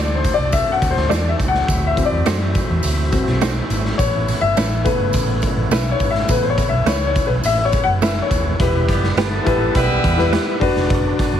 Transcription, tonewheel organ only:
0, 0, Header, 1, 2, 480
1, 0, Start_track
1, 0, Tempo, 576369
1, 1404, Time_signature, 4, 2, 24, 8
1, 9486, End_track
2, 0, Start_track
2, 0, Title_t, "Tonewheel organ"
2, 0, Program_c, 0, 16
2, 0, Note_on_c, 0, 54, 62
2, 0, Note_on_c, 0, 57, 57
2, 0, Note_on_c, 0, 60, 55
2, 0, Note_on_c, 0, 62, 72
2, 1384, Note_off_c, 0, 62, 0
2, 1393, Note_on_c, 0, 64, 72
2, 3290, Note_off_c, 0, 54, 0
2, 3290, Note_off_c, 0, 60, 0
2, 3299, Note_off_c, 0, 64, 0
2, 3327, Note_on_c, 0, 59, 61
2, 3330, Note_on_c, 0, 61, 66
2, 3332, Note_on_c, 0, 52, 69
2, 7130, Note_off_c, 0, 57, 0
2, 7131, Note_off_c, 0, 59, 0
2, 7132, Note_off_c, 0, 61, 0
2, 7133, Note_off_c, 0, 52, 0
2, 7161, Note_on_c, 0, 52, 65
2, 7163, Note_on_c, 0, 59, 64
2, 7166, Note_on_c, 0, 64, 72
2, 7167, Note_on_c, 0, 55, 60
2, 8825, Note_off_c, 0, 52, 0
2, 8827, Note_off_c, 0, 64, 0
2, 8828, Note_off_c, 0, 55, 0
2, 8835, Note_on_c, 0, 62, 80
2, 8836, Note_on_c, 0, 50, 66
2, 8839, Note_on_c, 0, 54, 63
2, 9486, Note_off_c, 0, 50, 0
2, 9486, Note_off_c, 0, 54, 0
2, 9486, Note_off_c, 0, 59, 0
2, 9486, Note_off_c, 0, 62, 0
2, 9486, End_track
0, 0, End_of_file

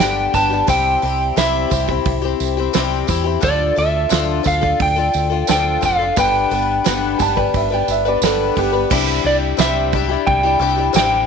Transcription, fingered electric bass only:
0, 0, Header, 1, 2, 480
1, 0, Start_track
1, 0, Key_signature, 0, "major"
1, 0, Tempo, 684932
1, 478, Time_signature, 4, 2, 24, 8
1, 7895, End_track
2, 0, Start_track
2, 0, Title_t, "Fingered electric bass"
2, 0, Program_c, 0, 33
2, 0, Note_on_c, 0, 31, 80
2, 184, Note_off_c, 0, 31, 0
2, 237, Note_on_c, 0, 31, 89
2, 429, Note_off_c, 0, 31, 0
2, 475, Note_on_c, 0, 36, 98
2, 668, Note_off_c, 0, 36, 0
2, 721, Note_on_c, 0, 36, 84
2, 912, Note_off_c, 0, 36, 0
2, 958, Note_on_c, 0, 36, 74
2, 1150, Note_off_c, 0, 36, 0
2, 1200, Note_on_c, 0, 36, 92
2, 1392, Note_off_c, 0, 36, 0
2, 1439, Note_on_c, 0, 36, 93
2, 1632, Note_off_c, 0, 36, 0
2, 1684, Note_on_c, 0, 36, 86
2, 1874, Note_off_c, 0, 36, 0
2, 1929, Note_on_c, 0, 36, 79
2, 2118, Note_off_c, 0, 36, 0
2, 2161, Note_on_c, 0, 40, 85
2, 2353, Note_off_c, 0, 40, 0
2, 2401, Note_on_c, 0, 38, 89
2, 2593, Note_off_c, 0, 38, 0
2, 2645, Note_on_c, 0, 38, 83
2, 2836, Note_off_c, 0, 38, 0
2, 2882, Note_on_c, 0, 38, 84
2, 3074, Note_off_c, 0, 38, 0
2, 3123, Note_on_c, 0, 38, 92
2, 3315, Note_off_c, 0, 38, 0
2, 3365, Note_on_c, 0, 38, 91
2, 3556, Note_off_c, 0, 38, 0
2, 3607, Note_on_c, 0, 38, 87
2, 3797, Note_off_c, 0, 38, 0
2, 3846, Note_on_c, 0, 38, 72
2, 4037, Note_off_c, 0, 38, 0
2, 4085, Note_on_c, 0, 29, 88
2, 4276, Note_off_c, 0, 29, 0
2, 4325, Note_on_c, 0, 31, 93
2, 4516, Note_off_c, 0, 31, 0
2, 4562, Note_on_c, 0, 31, 87
2, 4754, Note_off_c, 0, 31, 0
2, 4809, Note_on_c, 0, 31, 86
2, 4998, Note_off_c, 0, 31, 0
2, 5045, Note_on_c, 0, 31, 97
2, 5236, Note_off_c, 0, 31, 0
2, 5285, Note_on_c, 0, 31, 96
2, 5475, Note_off_c, 0, 31, 0
2, 5522, Note_on_c, 0, 31, 85
2, 5713, Note_off_c, 0, 31, 0
2, 5756, Note_on_c, 0, 31, 83
2, 5949, Note_off_c, 0, 31, 0
2, 6004, Note_on_c, 0, 31, 82
2, 6194, Note_off_c, 0, 31, 0
2, 6243, Note_on_c, 0, 36, 106
2, 6441, Note_off_c, 0, 36, 0
2, 6477, Note_on_c, 0, 36, 91
2, 6677, Note_off_c, 0, 36, 0
2, 6716, Note_on_c, 0, 36, 85
2, 7113, Note_off_c, 0, 36, 0
2, 7199, Note_on_c, 0, 36, 98
2, 7397, Note_off_c, 0, 36, 0
2, 7425, Note_on_c, 0, 36, 88
2, 7628, Note_off_c, 0, 36, 0
2, 7670, Note_on_c, 0, 33, 93
2, 7895, Note_off_c, 0, 33, 0
2, 7895, End_track
0, 0, End_of_file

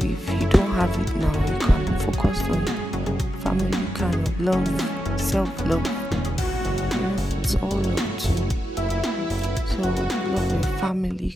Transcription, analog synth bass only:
0, 0, Header, 1, 2, 480
1, 0, Start_track
1, 0, Key_signature, 3, "minor"
1, 0, Tempo, 530973
1, 11, Time_signature, 4, 2, 24, 8
1, 9840, End_track
2, 0, Start_track
2, 0, Title_t, "Analog synth bass"
2, 0, Program_c, 0, 38
2, 251, Note_on_c, 0, 30, 91
2, 357, Note_off_c, 0, 30, 0
2, 370, Note_on_c, 0, 30, 80
2, 476, Note_off_c, 0, 30, 0
2, 729, Note_on_c, 0, 30, 96
2, 836, Note_off_c, 0, 30, 0
2, 849, Note_on_c, 0, 30, 80
2, 956, Note_off_c, 0, 30, 0
2, 1209, Note_on_c, 0, 30, 92
2, 1316, Note_off_c, 0, 30, 0
2, 1330, Note_on_c, 0, 30, 82
2, 1436, Note_off_c, 0, 30, 0
2, 1691, Note_on_c, 0, 28, 95
2, 1797, Note_off_c, 0, 28, 0
2, 1811, Note_on_c, 0, 30, 81
2, 1917, Note_off_c, 0, 30, 0
2, 2170, Note_on_c, 0, 30, 92
2, 2276, Note_off_c, 0, 30, 0
2, 2289, Note_on_c, 0, 30, 80
2, 2396, Note_off_c, 0, 30, 0
2, 2651, Note_on_c, 0, 30, 92
2, 2756, Note_off_c, 0, 30, 0
2, 2769, Note_on_c, 0, 30, 83
2, 2876, Note_off_c, 0, 30, 0
2, 3129, Note_on_c, 0, 30, 92
2, 3236, Note_off_c, 0, 30, 0
2, 3251, Note_on_c, 0, 30, 82
2, 3357, Note_off_c, 0, 30, 0
2, 3611, Note_on_c, 0, 28, 94
2, 3717, Note_off_c, 0, 28, 0
2, 3731, Note_on_c, 0, 30, 81
2, 3837, Note_off_c, 0, 30, 0
2, 4092, Note_on_c, 0, 30, 94
2, 4197, Note_off_c, 0, 30, 0
2, 4211, Note_on_c, 0, 30, 82
2, 4317, Note_off_c, 0, 30, 0
2, 4572, Note_on_c, 0, 30, 93
2, 4677, Note_off_c, 0, 30, 0
2, 4691, Note_on_c, 0, 30, 81
2, 4797, Note_off_c, 0, 30, 0
2, 5052, Note_on_c, 0, 28, 92
2, 5157, Note_off_c, 0, 28, 0
2, 5173, Note_on_c, 0, 28, 80
2, 5277, Note_off_c, 0, 28, 0
2, 5530, Note_on_c, 0, 28, 95
2, 5636, Note_off_c, 0, 28, 0
2, 5652, Note_on_c, 0, 28, 81
2, 5757, Note_off_c, 0, 28, 0
2, 6011, Note_on_c, 0, 30, 93
2, 6117, Note_off_c, 0, 30, 0
2, 6131, Note_on_c, 0, 30, 83
2, 6237, Note_off_c, 0, 30, 0
2, 6491, Note_on_c, 0, 30, 96
2, 6596, Note_off_c, 0, 30, 0
2, 6611, Note_on_c, 0, 30, 83
2, 6717, Note_off_c, 0, 30, 0
2, 6971, Note_on_c, 0, 30, 96
2, 7077, Note_off_c, 0, 30, 0
2, 7093, Note_on_c, 0, 30, 83
2, 7198, Note_off_c, 0, 30, 0
2, 7452, Note_on_c, 0, 30, 94
2, 7557, Note_off_c, 0, 30, 0
2, 7572, Note_on_c, 0, 30, 83
2, 7677, Note_off_c, 0, 30, 0
2, 7931, Note_on_c, 0, 30, 97
2, 8037, Note_off_c, 0, 30, 0
2, 8050, Note_on_c, 0, 30, 84
2, 8156, Note_off_c, 0, 30, 0
2, 8410, Note_on_c, 0, 30, 97
2, 8516, Note_off_c, 0, 30, 0
2, 8531, Note_on_c, 0, 30, 80
2, 8637, Note_off_c, 0, 30, 0
2, 8891, Note_on_c, 0, 30, 97
2, 8997, Note_off_c, 0, 30, 0
2, 9012, Note_on_c, 0, 30, 81
2, 9117, Note_off_c, 0, 30, 0
2, 9371, Note_on_c, 0, 30, 96
2, 9477, Note_off_c, 0, 30, 0
2, 9490, Note_on_c, 0, 30, 81
2, 9596, Note_off_c, 0, 30, 0
2, 9840, End_track
0, 0, End_of_file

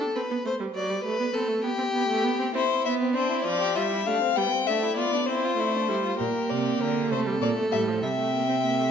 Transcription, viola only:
0, 0, Header, 1, 2, 480
1, 0, Start_track
1, 0, Key_signature, 0, "major"
1, 0, Tempo, 606061
1, 593, Time_signature, 6, 3, 24, 8
1, 7050, End_track
2, 0, Start_track
2, 0, Title_t, "Viola"
2, 0, Program_c, 0, 41
2, 4, Note_on_c, 0, 62, 54
2, 51, Note_off_c, 0, 62, 0
2, 126, Note_on_c, 0, 60, 66
2, 172, Note_off_c, 0, 60, 0
2, 245, Note_on_c, 0, 59, 58
2, 291, Note_off_c, 0, 59, 0
2, 358, Note_on_c, 0, 57, 55
2, 405, Note_off_c, 0, 57, 0
2, 474, Note_on_c, 0, 55, 58
2, 521, Note_off_c, 0, 55, 0
2, 593, Note_on_c, 0, 54, 66
2, 711, Note_on_c, 0, 55, 58
2, 723, Note_off_c, 0, 54, 0
2, 828, Note_off_c, 0, 55, 0
2, 832, Note_on_c, 0, 57, 67
2, 941, Note_off_c, 0, 57, 0
2, 945, Note_on_c, 0, 59, 63
2, 994, Note_off_c, 0, 59, 0
2, 1061, Note_on_c, 0, 60, 59
2, 1176, Note_on_c, 0, 57, 62
2, 1188, Note_off_c, 0, 60, 0
2, 1287, Note_off_c, 0, 57, 0
2, 1292, Note_on_c, 0, 59, 64
2, 1342, Note_off_c, 0, 59, 0
2, 1412, Note_on_c, 0, 60, 58
2, 1462, Note_off_c, 0, 60, 0
2, 1531, Note_on_c, 0, 59, 73
2, 1647, Note_off_c, 0, 59, 0
2, 1652, Note_on_c, 0, 57, 66
2, 1774, Note_on_c, 0, 59, 68
2, 1785, Note_off_c, 0, 57, 0
2, 1890, Note_off_c, 0, 59, 0
2, 1895, Note_on_c, 0, 60, 65
2, 1945, Note_off_c, 0, 60, 0
2, 2013, Note_on_c, 0, 60, 71
2, 2077, Note_off_c, 0, 60, 0
2, 2253, Note_on_c, 0, 59, 71
2, 2494, Note_on_c, 0, 60, 69
2, 2506, Note_off_c, 0, 59, 0
2, 2739, Note_off_c, 0, 60, 0
2, 2744, Note_on_c, 0, 53, 70
2, 2984, Note_on_c, 0, 55, 70
2, 2996, Note_off_c, 0, 53, 0
2, 3219, Note_off_c, 0, 55, 0
2, 3224, Note_on_c, 0, 57, 62
2, 3287, Note_off_c, 0, 57, 0
2, 3461, Note_on_c, 0, 55, 67
2, 3525, Note_off_c, 0, 55, 0
2, 3703, Note_on_c, 0, 57, 66
2, 3933, Note_off_c, 0, 57, 0
2, 3938, Note_on_c, 0, 59, 61
2, 4180, Note_on_c, 0, 60, 68
2, 4191, Note_off_c, 0, 59, 0
2, 4413, Note_off_c, 0, 60, 0
2, 4417, Note_on_c, 0, 57, 67
2, 4660, Note_on_c, 0, 55, 65
2, 4672, Note_off_c, 0, 57, 0
2, 4895, Note_off_c, 0, 55, 0
2, 4899, Note_on_c, 0, 58, 67
2, 5629, Note_on_c, 0, 57, 74
2, 5641, Note_off_c, 0, 58, 0
2, 5754, Note_on_c, 0, 55, 65
2, 5766, Note_off_c, 0, 57, 0
2, 5866, Note_off_c, 0, 55, 0
2, 5871, Note_on_c, 0, 58, 65
2, 5989, Note_off_c, 0, 58, 0
2, 5999, Note_on_c, 0, 57, 60
2, 6113, Note_off_c, 0, 57, 0
2, 6117, Note_on_c, 0, 55, 54
2, 6239, Note_on_c, 0, 53, 53
2, 6251, Note_off_c, 0, 55, 0
2, 6357, Note_off_c, 0, 53, 0
2, 6361, Note_on_c, 0, 55, 50
2, 6408, Note_off_c, 0, 55, 0
2, 6483, Note_on_c, 0, 57, 49
2, 6598, Note_off_c, 0, 57, 0
2, 6605, Note_on_c, 0, 58, 51
2, 6715, Note_off_c, 0, 58, 0
2, 6720, Note_on_c, 0, 60, 47
2, 6768, Note_off_c, 0, 60, 0
2, 6845, Note_on_c, 0, 58, 46
2, 6973, Note_on_c, 0, 57, 48
2, 6984, Note_off_c, 0, 58, 0
2, 7050, Note_off_c, 0, 57, 0
2, 7050, End_track
0, 0, End_of_file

